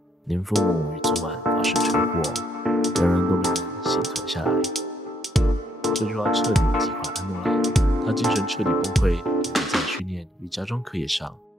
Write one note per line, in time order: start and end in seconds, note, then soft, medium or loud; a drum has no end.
0.55 0.70 A#3 medium
0.55 0.70 D4 medium
0.55 0.70 F4 medium
0.55 0.70 A4 medium
0.55 closed hi-hat medium
1.04 1.13 A#3 medium
1.04 1.13 D4 medium
1.04 1.13 F4 medium
1.04 1.13 A4 medium
1.04 closed hi-hat soft
1.16 closed hi-hat medium
1.46 1.67 A#3 medium
1.46 1.67 D4 medium
1.46 1.67 F4 medium
1.46 1.67 A4 medium
1.64 closed hi-hat soft
1.76 1.90 A#3 medium
1.76 1.90 D4 medium
1.76 1.90 F4 medium
1.76 1.90 A4 medium
1.76 closed hi-hat medium
1.80 closed hi-hat soft
1.85 closed hi-hat soft
1.90 closed hi-hat soft
1.94 2.03 A#3 medium
1.94 2.03 D4 medium
1.94 2.03 F4 medium
1.94 2.03 A4 loud
2.24 closed hi-hat medium
2.36 closed hi-hat medium
2.65 2.87 A#3 medium
2.65 2.87 D4 medium
2.65 2.87 F4 medium
2.65 2.87 A4 medium
2.84 closed hi-hat soft
2.96 3.40 C4 medium
2.96 3.40 D#4 medium
2.96 3.40 G4 medium
2.96 3.40 A4 medium
2.96 closed hi-hat medium
3.44 3.53 C4 medium
3.44 3.53 D#4 medium
3.44 3.53 G4 medium
3.44 3.53 A4 medium
3.44 closed hi-hat soft
3.56 closed hi-hat medium
3.86 4.00 C4 medium
3.86 4.00 D#4 medium
3.86 4.00 G4 medium
3.86 4.00 A4 medium
4.05 closed hi-hat soft
4.16 closed hi-hat medium
4.46 4.60 C4 medium
4.46 4.60 D#4 medium
4.46 4.60 G4 medium
4.46 4.60 A4 medium
4.64 closed hi-hat medium
4.76 closed hi-hat medium
5.24 closed hi-hat soft
5.36 5.50 A#3 medium
5.36 5.50 D4 medium
5.36 5.50 F4 medium
5.36 5.50 A4 medium
5.36 kick loud
5.36 closed hi-hat medium
5.84 5.93 A#3 medium
5.84 5.93 D4 medium
5.84 5.93 F4 medium
5.84 5.93 A4 medium
5.84 closed hi-hat soft
5.96 closed hi-hat medium
6.25 6.47 A#3 medium
6.25 6.47 D4 medium
6.25 6.47 F4 medium
6.25 6.47 A4 medium
6.44 closed hi-hat soft
6.55 6.70 A#3 medium
6.55 6.70 D4 medium
6.55 6.70 F4 medium
6.55 6.70 A4 medium
6.55 kick loud
6.55 closed hi-hat medium
6.74 6.83 A#3 medium
6.74 6.83 D4 medium
6.74 6.83 F4 medium
6.74 6.83 A4 loud
7.04 closed hi-hat medium
7.16 closed hi-hat medium
7.45 7.67 A#3 medium
7.45 7.67 D4 medium
7.45 7.67 F4 medium
7.45 7.67 A4 medium
7.64 closed hi-hat soft
7.75 8.20 C4 medium
7.75 8.20 D4 medium
7.75 8.20 F4 medium
7.75 8.20 A4 medium
7.75 kick loud
7.75 closed hi-hat medium
8.24 8.33 C4 medium
8.24 8.33 D4 medium
8.24 8.33 F4 medium
8.24 8.33 A4 medium
8.24 closed hi-hat soft
8.36 closed hi-hat medium
8.66 8.80 C4 medium
8.66 8.80 D4 medium
8.66 8.80 F4 medium
8.66 8.80 A4 medium
8.84 closed hi-hat soft
8.96 kick loud
8.96 closed hi-hat medium
9.26 9.40 C4 medium
9.26 9.40 D4 medium
9.26 9.40 F4 medium
9.26 9.40 A4 medium
9.44 closed hi-hat soft
9.56 snare medium
9.56 closed hi-hat medium
9.74 snare medium